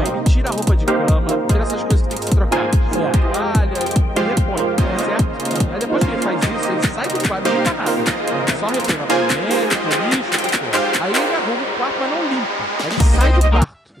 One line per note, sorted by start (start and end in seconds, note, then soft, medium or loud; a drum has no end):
0.00 1.48 C3 medium
0.00 1.48 G3 medium
0.00 0.85 A#3 medium
0.00 0.85 D#4 medium
0.00 1.48 D#4 medium
0.00 0.85 G4 medium
0.00 3.10 A#4 medium
0.00 0.85 C5 medium
0.00 0.85 D#5 medium
0.00 riser medium
0.06 closed hi-hat medium
0.26 kick medium
0.26 closed hi-hat medium
0.47 closed hi-hat soft
0.52 closed hi-hat medium
0.58 closed hi-hat soft
0.62 closed hi-hat medium
0.67 kick medium
0.67 closed hi-hat medium
0.87 1.47 A#3 medium
0.87 1.26 D#4 loud
0.87 1.47 D#4 medium
0.87 1.26 G4 medium
0.87 1.47 G4 medium
0.87 1.27 A#4 medium
0.87 1.47 C5 medium
0.87 1.27 C5 loud
0.87 1.47 F5 medium
0.87 closed hi-hat medium
1.08 kick loud
1.08 closed hi-hat medium
1.27 2.49 D#4 loud
1.27 2.50 F4 medium
1.27 2.50 A#4 medium
1.27 closed hi-hat medium
1.31 2.51 C5 loud
1.49 3.12 G#2 medium
1.49 3.12 F3 medium
1.49 2.50 A#3 medium
1.49 3.12 C4 medium
1.49 2.50 F4 medium
1.49 2.50 G#4 medium
1.49 2.50 C5 medium
1.49 2.50 D#5 medium
1.49 kick medium
1.49 closed hi-hat medium
1.70 closed hi-hat medium
1.90 kick medium
1.90 closed hi-hat medium
2.11 closed hi-hat soft
2.17 closed hi-hat medium
2.22 closed hi-hat soft
2.27 closed hi-hat medium
2.32 kick medium
2.32 closed hi-hat medium
2.51 3.12 A#3 medium
2.51 2.90 D#4 loud
2.51 2.91 F4 medium
2.51 3.11 F4 medium
2.51 3.11 G#4 medium
2.51 2.91 A#4 medium
2.51 3.12 C5 medium
2.51 2.91 C5 loud
2.51 3.11 G#5 loud
2.51 closed hi-hat medium
2.73 kick loud
2.73 closed hi-hat medium
2.91 4.14 G#3 medium
2.91 4.13 D#4 loud
2.91 4.14 G4 medium
2.91 closed hi-hat medium
2.95 4.15 C5 loud
3.14 4.76 F2 medium
3.14 4.77 D#3 medium
3.14 4.14 G#3 medium
3.14 6.39 G#3 medium
3.14 4.14 F4 medium
3.14 4.14 G4 medium
3.14 4.14 C5 medium
3.14 4.14 D#5 medium
3.14 4.76 G5 medium
3.14 kick medium
3.14 closed hi-hat medium
3.34 closed hi-hat medium
3.55 kick medium
3.55 closed hi-hat medium
3.75 closed hi-hat soft
3.81 closed hi-hat medium
3.86 closed hi-hat soft
3.91 closed hi-hat medium
3.96 kick medium
3.96 closed hi-hat medium
4.15 4.76 G#3 medium
4.15 4.55 G#3 medium
4.15 4.54 D#4 medium
4.15 4.76 F4 medium
4.15 4.55 G4 medium
4.15 4.76 G4 medium
4.15 4.76 C5 medium
4.15 4.56 C5 loud
4.15 4.76 F5 medium
4.15 closed hi-hat medium
4.37 kick medium
4.37 closed hi-hat medium
4.55 5.78 D#4 loud
4.55 5.78 F4 medium
4.55 5.79 A#4 medium
4.55 5.80 C5 loud
4.55 closed hi-hat medium
4.78 6.41 C#3 medium
4.78 5.79 A#3 medium
4.78 6.41 A#3 medium
4.78 5.79 C#4 medium
4.78 8.04 D#4 medium
4.78 5.79 F4 medium
4.78 6.41 F4 medium
4.78 5.79 C5 medium
4.78 6.41 C5 medium
4.78 5.79 D#5 medium
4.78 kick medium
4.78 closed hi-hat medium
4.99 closed hi-hat medium
5.19 kick loud
5.19 closed hi-hat medium
5.40 closed hi-hat soft
5.45 closed hi-hat medium
5.51 closed hi-hat soft
5.56 closed hi-hat medium
5.60 kick medium
5.60 closed hi-hat medium
5.81 closed hi-hat medium
5.90 6.40 D#4 loud
5.90 6.41 F4 medium
5.90 6.42 A#4 medium
5.90 6.42 C5 loud
6.01 6.40 A#3 medium
6.01 6.40 C#4 medium
6.01 6.40 F4 medium
6.01 6.40 C5 medium
6.01 6.40 F5 medium
6.01 kick loud
6.01 closed hi-hat medium
6.22 closed hi-hat medium
6.42 8.05 C3 medium
6.42 8.05 G3 medium
6.42 7.43 A#3 medium
6.42 7.43 D#4 medium
6.42 7.43 G4 medium
6.42 9.68 A#4 medium
6.42 7.43 C5 medium
6.42 7.43 D#5 medium
6.42 kick medium
6.42 clap soft
6.42 closed hi-hat medium
6.63 closed hi-hat medium
6.84 kick loud
6.84 clap soft
6.84 closed hi-hat medium
7.04 closed hi-hat soft
7.10 closed hi-hat medium
7.15 closed hi-hat soft
7.20 closed hi-hat medium
7.25 kick loud
7.25 clap medium
7.25 closed hi-hat medium
7.44 8.05 A#3 medium
7.44 7.83 D#4 loud
7.44 8.05 D#4 medium
7.44 7.84 G4 medium
7.44 8.05 G4 medium
7.44 7.84 A#4 medium
7.44 8.05 C5 medium
7.44 7.85 C5 loud
7.44 8.05 F5 medium
7.44 closed hi-hat medium
7.66 kick medium
7.66 clap medium
7.66 closed hi-hat medium
7.84 9.06 D#4 loud
7.84 9.07 F4 medium
7.84 9.08 A#4 medium
7.84 open hi-hat medium
7.88 9.08 C5 loud
8.07 9.70 G#2 medium
8.07 9.70 F3 medium
8.07 9.07 A#3 medium
8.07 9.70 C4 medium
8.07 9.07 F4 medium
8.07 9.07 G#4 medium
8.07 9.07 C5 medium
8.07 9.07 D#5 medium
8.07 kick loud
8.07 clap medium
8.07 closed hi-hat medium
8.28 closed hi-hat medium
8.48 kick medium
8.48 clap medium
8.48 closed hi-hat medium
8.69 closed hi-hat soft
8.74 closed hi-hat medium
8.80 closed hi-hat soft
8.84 closed hi-hat medium
8.89 kick loud
8.89 clap medium
8.89 closed hi-hat medium
9.09 9.69 A#3 loud
9.09 9.48 D#4 loud
9.09 9.48 F4 medium
9.09 9.69 F4 medium
9.09 9.69 G#4 medium
9.09 9.49 A#4 medium
9.09 9.69 C5 medium
9.09 9.49 C5 loud
9.09 9.69 G#5 loud
9.09 closed hi-hat medium
9.30 kick medium
9.30 clap medium
9.30 closed hi-hat medium
9.49 10.72 G#3 medium
9.49 10.71 D#4 loud
9.49 10.71 G4 loud
9.49 10.73 C5 loud
9.49 open hi-hat medium
9.71 11.34 F2 medium
9.71 11.34 D#3 medium
9.71 10.72 G#3 medium
9.71 12.97 G#3 medium
9.71 10.72 F4 medium
9.71 10.72 G4 medium
9.71 10.72 C5 medium
9.71 10.72 D#5 medium
9.71 11.34 G5 medium
9.71 kick medium
9.71 clap medium
9.71 closed hi-hat medium
9.92 clap medium
9.92 closed hi-hat medium
10.12 kick loud
10.12 clap medium
10.12 closed hi-hat medium
10.33 clap medium
10.33 closed hi-hat soft
10.38 closed hi-hat medium
10.44 closed hi-hat soft
10.49 closed hi-hat medium
10.53 kick loud
10.53 clap medium
10.53 closed hi-hat medium
10.73 11.33 G#3 medium
10.73 11.13 G#3 medium
10.73 11.12 D#4 loud
10.73 11.33 F4 medium
10.73 11.13 G4 medium
10.73 11.33 G4 medium
10.73 11.33 C5 medium
10.73 11.13 C5 loud
10.73 11.33 F5 medium
10.73 clap medium
10.73 closed hi-hat medium
10.95 kick loud
10.95 clap medium
10.95 closed hi-hat medium
11.13 11.35 D#4 loud
11.13 11.35 F4 medium
11.13 11.36 A#4 loud
11.13 11.37 C5 loud
11.13 clap medium
11.13 open hi-hat medium
11.36 12.98 C#3 medium
11.36 12.98 A#3 medium
11.36 12.98 D#4 medium
11.36 12.98 F4 medium
11.36 12.98 C5 medium
12.80 snare medium
12.91 snare medium
13.00 13.64 C2 loud
13.00 13.13 A#3 medium
13.00 13.64 A#3 medium
13.00 13.64 D#4 medium
13.00 13.64 G4 medium
13.00 13.13 A#4 medium
13.00 13.64 C5 medium
13.00 13.64 D#5 medium
13.00 kick loud
13.00 closed hi-hat medium
13.00 crash loud
13.20 13.39 C4 medium
13.20 13.39 C5 medium
13.20 closed hi-hat medium
13.41 closed hi-hat medium
13.52 13.64 A#3 medium
13.52 13.64 A#4 medium